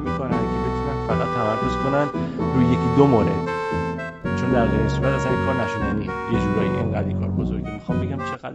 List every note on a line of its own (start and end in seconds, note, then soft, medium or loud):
0.03 0.26 E2 soft
0.03 0.27 E2 soft
0.03 0.26 E3 soft
0.03 0.26 G3 soft
0.03 0.26 B3 soft
0.03 0.26 G4 soft
0.03 0.17 G4 medium
0.03 0.17 B4 medium
0.28 1.05 B1 medium
0.28 1.05 B2 medium
0.28 1.04 E3 medium
0.28 1.05 G3 soft
0.28 1.05 B3 soft
0.28 1.06 F#4 soft
0.28 1.12 A4 medium
0.33 1.06 E4 medium
1.09 1.31 E2 soft
1.09 1.31 E2 medium
1.09 1.31 E3 soft
1.09 1.31 G3 soft
1.09 1.31 B3 soft
1.09 1.31 G4 soft
1.09 2.10 G4 medium
1.09 2.10 B4 medium
1.61 1.83 B1 soft
1.61 1.84 B1 medium
1.61 1.83 B2 soft
1.61 1.83 E3 soft
1.61 1.83 G3 soft
1.61 1.83 B3 soft
1.61 1.83 G4 soft
2.13 2.36 E2 soft
2.13 2.36 C3 soft
2.13 2.36 E3 soft
2.13 2.36 A3 soft
2.13 2.36 B3 soft
2.13 2.36 E4 soft
2.13 2.26 E4 medium
2.13 2.25 B4 medium
2.38 3.14 E2 medium
2.38 3.15 E2 medium
2.38 3.13 C3 medium
2.38 3.14 E3 medium
2.38 3.14 A3 medium
2.38 3.14 B3 medium
2.38 3.15 E4 medium
2.38 3.40 F#4 medium
2.38 3.45 A4 medium
3.18 3.40 E2 medium
3.18 3.41 E2 medium
3.18 3.41 C3 soft
3.18 3.41 E3 soft
3.18 3.40 A3 soft
3.18 3.41 B3 soft
3.18 3.41 E4 soft
3.46 3.94 A4 medium
3.46 3.94 C5 medium
3.71 3.93 E2 medium
3.71 3.93 E2 soft
3.71 3.93 C3 soft
3.71 3.93 E3 soft
3.71 3.93 A3 soft
3.71 3.93 B3 soft
3.71 3.93 E4 soft
3.98 4.09 C5 medium
3.98 4.09 E5 medium
4.23 4.45 F#1 medium
4.23 4.46 F#2 soft
4.23 4.46 C#3 soft
4.23 4.46 F#3 soft
4.23 4.46 A#3 soft
4.23 4.45 F#4 soft
4.23 4.98 A#4 medium
4.23 4.98 C#5 medium
4.49 5.23 C#2 medium
4.49 5.24 C#2 medium
4.49 5.24 C#3 medium
4.49 5.24 F#3 medium
4.49 5.24 A#3 medium
4.49 5.25 F#4 medium
5.02 5.76 A#4 medium
5.02 5.82 C#5 medium
5.28 5.50 F#1 medium
5.28 5.50 F#2 soft
5.28 5.50 C#3 soft
5.28 5.50 F#3 medium
5.28 5.50 A#3 soft
5.28 5.50 F#4 soft
5.80 6.02 C#2 soft
5.80 6.02 C#3 soft
5.80 6.02 F#3 soft
5.80 6.02 A#3 soft
5.80 6.02 F#4 soft
5.80 5.92 F#4 soft
5.80 5.92 C5 medium
6.07 6.31 F#4 medium
6.07 6.31 A#4 medium
6.32 6.54 B1 soft
6.32 6.54 B2 soft
6.32 6.54 E3 soft
6.32 6.54 F#3 soft
6.32 6.54 B3 soft
6.32 6.81 F#4 soft
6.32 6.54 F#4 soft
6.32 6.81 B4 medium
6.57 7.33 F#1 medium
6.57 7.33 F#2 medium
6.57 7.32 E3 medium
6.57 7.33 F#3 medium
6.57 7.34 B3 medium
6.61 7.34 F#4 medium
7.36 7.59 B1 soft
7.36 7.59 B1 medium
7.36 7.59 B2 soft
7.36 7.59 D#3 soft
7.36 7.59 F#3 soft
7.36 7.59 B3 soft
7.36 7.59 F#4 soft
7.64 7.76 D#5 soft
7.64 7.77 F#5 medium
7.88 8.11 F#1 soft
7.88 8.12 F#1 soft
7.88 8.11 F#2 soft
7.88 8.11 D#3 soft
7.88 8.11 F#3 soft
7.88 8.11 B3 soft
7.88 8.11 F#4 soft
7.88 8.02 B4 soft
7.88 8.02 D#5 medium
8.18 8.36 G4 medium
8.18 8.36 C5 medium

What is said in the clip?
می‌کنن که بتونن فقط تمرکز کنن روی یکی دو مورد. چون در غیر این صورت اصلا این کار نشدنیه. یه جورایی اینقدر این کار بزرگی می‌خوام بگم چقدر